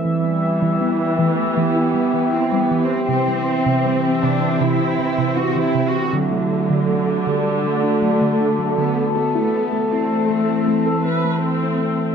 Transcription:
Already playing: synth drone E3 E5
0.04 synth pluck E3, viola section E3, cello section G3, synth drone B3 G4
0.24 synth pluck B3
0.62 synth pluck E3
0.81 synth pluck B3
1.19 synth pluck E3, cello section A3
1.57 synth pluck E3, cello section B3
1.76 synth pluck E4
1.94 synth pluck G3
2.14 synth pluck E3
2.33 cello section C4, synth pluck E4
2.52 synth pluck G3
2.58 cello section B3
2.71 synth pluck E3
2.84 cello section C4
3.08 synth pluck C3, synth drone E3 C4 E5, cello section C4, viola section C4
3.28 synth pluck G3
3.66 synth pluck C3
3.85 synth pluck G3
4.22 synth pluck C3, cello section D4
4.61 synth pluck C3, cello section E4
4.80 synth pluck C4
4.99 synth pluck E3
5.18 synth pluck C3
5.36 synth pluck C4, cello section F#4
5.56 synth pluck E3
5.62 cello section E4
5.75 synth pluck C3
5.87 cello section F#4
6.12 viola section D3, synth pluck D3, cello section F#3, synth drone A3 F#4 A4 D5
6.32 synth pluck A3
6.70 synth pluck D3
6.89 synth pluck A3
7.26 synth pluck D3, cello section G3
7.64 synth pluck D3, cello section A3
7.83 synth pluck D4
8.02 synth pluck F#3
8.21 synth pluck D3
8.40 synth pluck D4
8.59 synth pluck F#3
8.78 synth pluck D3, cello section B3
9.15 synth drone E3 E5, viola section A3, synth pluck A3, cello section B3
9.35 synth pluck E4
9.73 synth pluck A3
9.92 viola section A3, cello section C4, synth pluck E4
10.30 synth pluck A3
10.68 synth pluck A3
10.86 synth pluck A4
11.06 synth pluck C4, viola section B4
11.24 synth pluck A3
11.44 viola section C4, synth pluck A4
11.63 synth pluck C4
11.82 synth pluck A3

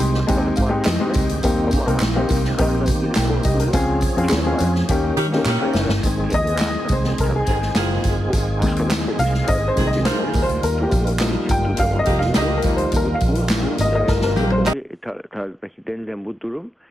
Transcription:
Already playing: tonewheel organ D#3 G#3 C4 G4
0.00 fingered electric bass C2, upright piano C6, closed hi-hat
0.14 snare
0.27 fingered electric bass D#2, upright piano G#3 C4 D#4 G4 G#5, kick, closed hi-hat, tambourine
0.41 upright piano G5
0.56 fingered electric bass G#2, upright piano F5, kick, closed hi-hat, tambourine
0.69 upright piano G#3 C4 D#4 G4
0.85 fingered electric bass F2, upright piano D#5, snare, clap, closed hi-hat, tambourine
1.00 upright piano G#3 C4 D#4 G4
1.14 fingered electric bass C#2, kick, closed hi-hat, tambourine
1.29 fingered electric bass D2, closed hi-hat
1.43 fingered electric bass D#2, tonewheel organ D#3 A#3, upright piano A#3 C4 D#4 G4, kick, closed hi-hat, tambourine
1.71 kick, closed hi-hat, tambourine
1.86 fingered electric bass C2, upright piano A#3 C4 D#4 A#4, closed hi-hat
2.00 fingered electric bass A#1, snare, clap, closed hi-hat, tambourine
2.15 upright piano A#3 C4 D#4 G4
2.29 fingered electric bass C2, kick, closed hi-hat, tambourine
2.45 snare
2.58 fingered electric bass A#1, upright piano A#3 C4 D#4 G4, kick, closed hi-hat
2.86 fingered electric bass D#3, kick, closed hi-hat, tambourine
3.15 fingered electric bass B1, upright piano A#4 G5, snare, clap, closed hi-hat, tambourine
3.43 fingered electric bass C2, upright piano G4 D#5, kick, closed hi-hat, tambourine
3.60 upright piano A#4, closed hi-hat
3.73 fingered electric bass C#2, tonewheel organ F3 C#4 G#4, upright piano C4 C#4 F4 G#4, kick, closed hi-hat, tambourine
4.01 kick, closed hi-hat, tambourine
4.17 fingered electric bass F2, upright piano C4 C#4 F4 G#4, closed hi-hat
4.29 fingered electric bass D#2, snare, clap, closed hi-hat, tambourine
4.45 upright piano C4 C#4 F4 G#4
4.59 fingered electric bass F2, closed hi-hat, tambourine
4.75 snare
4.88 fingered electric bass D#2, tonewheel organ D#3 A#3 G4, upright piano A#3 C#4 D#4 G4, kick, closed hi-hat, tambourine
5.17 fingered electric bass D#3, saxophone section D#3 C#4 G4, closed hi-hat
5.32 upright piano A#3 C#4 D#4 G4, snare
5.45 fingered electric bass A#2, saxophone section D#3 C#4 G4, snare, clap, tambourine
5.61 upright piano A#3 C#4 D#4 G4
5.73 fingered electric bass F#1, snare, tambourine
5.88 fingered electric bass G1, snare
6.03 fingered electric bass G#1, tonewheel organ D#3 G#3 C4 G#4, upright piano D#3 G#3 C4, kick, closed hi-hat, tambourine
6.30 fingered electric bass D#2, upright piano D#5, kick, closed hi-hat, tambourine
6.47 closed hi-hat
6.58 snare, clap, closed hi-hat, tambourine
6.89 fingered electric bass C2, upright piano D#3 G#3 C4 C5, kick, closed hi-hat, tambourine
7.04 snare
7.18 fingered electric bass C2, upright piano A#4, kick, closed hi-hat, tambourine
7.36 upright piano G#4
7.46 fingered electric bass G#1, saxophone section D#3 C4 G#4, kick, closed hi-hat, tambourine
7.51 upright piano G#4
7.62 snare
7.75 fingered electric bass F#1, saxophone section D#3 C4 G#4, upright piano F4, snare, clap, closed hi-hat, tambourine
8.04 fingered electric bass G1, kick, closed hi-hat, tambourine
8.33 fingered electric bass G#1, kick, closed hi-hat, tambourine
8.62 fingered electric bass D#2, upright piano D#3 G#3 C4, kick, closed hi-hat, tambourine
8.76 closed hi-hat
8.91 snare, clap, closed hi-hat, tambourine
9.19 fingered electric bass C2, upright piano F5, closed hi-hat, tambourine
9.34 snare
9.47 fingered electric bass G#1, upright piano D#5, kick, closed hi-hat, tambourine
9.68 upright piano C5
9.77 fingered electric bass C2, saxophone section D#3 C4 G#4, upright piano D#3 G#3 C4, kick, closed hi-hat, tambourine
9.87 upright piano D#5
9.92 snare
10.05 saxophone section G3 F4 A#4, upright piano C5, snare, clap, closed hi-hat, tambourine
10.20 upright piano G#4 A#4
10.33 fingered electric bass D#2, tonewheel organ D#3 G3 A#3 F4, kick, open hi-hat, tambourine
10.42 upright piano C5
10.49 fingered electric bass D2, closed hi-hat
10.63 fingered electric bass D#2, upright piano A#4, closed hi-hat, tambourine
10.83 upright piano G4
10.91 fingered electric bass A#1, kick, closed hi-hat, tambourine
11.07 closed hi-hat
11.19 upright piano F3 G3 D#4, snare, clap, closed hi-hat, tambourine
11.49 fingered electric bass G1, upright piano G5, kick, closed hi-hat, tambourine
11.77 fingered electric bass G1, upright piano F5, kick, closed hi-hat, tambourine
11.99 upright piano D#5
12.05 fingered electric bass F1, saxophone section D#3 A#3 G4, kick, closed hi-hat, tambourine
12.19 upright piano F5, snare
12.34 fingered electric bass C#2, saxophone section D#3 A#3 G4, upright piano D#5, snare, clap, closed hi-hat, tambourine
12.57 upright piano A#4
12.62 fingered electric bass D2, upright piano F3 G3 D#4, kick, closed hi-hat, tambourine
12.76 upright piano C5, closed hi-hat
12.92 fingered electric bass D#2, kick, closed hi-hat, tambourine
12.96 upright piano A#4
13.14 upright piano F5
13.20 fingered electric bass A#1, kick, closed hi-hat, tambourine
13.35 closed hi-hat
13.49 snare, clap, closed hi-hat, tambourine
13.78 fingered electric bass G#1, upright piano D#5, closed hi-hat, tambourine
13.95 upright piano D#5
14.08 fingered electric bass G1, upright piano A#4, kick, snare, tambourine
14.21 upright piano A#4, snare
14.36 fingered electric bass A#1, saxophone section D#3 A#3 G4, high tom, tambourine
14.50 upright piano C5, high tom
14.65 saxophone section D#3 A#3 G4, upright piano D#5, clap, mid tom, tambourine

